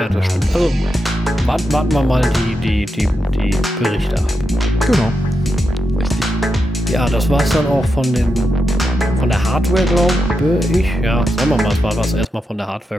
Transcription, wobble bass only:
0.10 0.40 F#2 medium
0.42 0.91 F#1 medium
1.91 2.33 A1 loud
3.00 3.63 F#1 loud
3.97 4.46 F#1 loud
4.49 4.92 A1 medium
5.45 5.56 F#1 loud
5.58 6.07 F#1 medium
7.07 7.50 A1 medium
8.16 8.79 F#1 loud
8.81 9.75 B1 loud
9.77 10.26 F#1 medium
10.74 11.23 F#1 medium

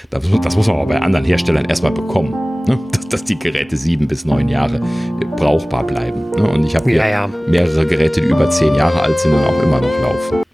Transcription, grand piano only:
0.32 4.28 F2 soft
0.83 2.78 C3 soft
1.33 3.28 F3 soft
1.82 3.78 A3 soft
2.33 4.28 C4 soft
4.31 8.28 A#2 soft
4.82 6.78 F3 soft
5.32 7.28 D4 soft
5.82 7.78 F4 soft
6.32 8.28 A#4 soft
8.31 10.43 F2 medium
9.31 10.29 A3 soft
9.31 10.29 C4 soft
9.31 10.29 F4 soft
10.32 10.43 A3 soft
10.32 10.43 C4 soft
10.32 10.43 F4 soft

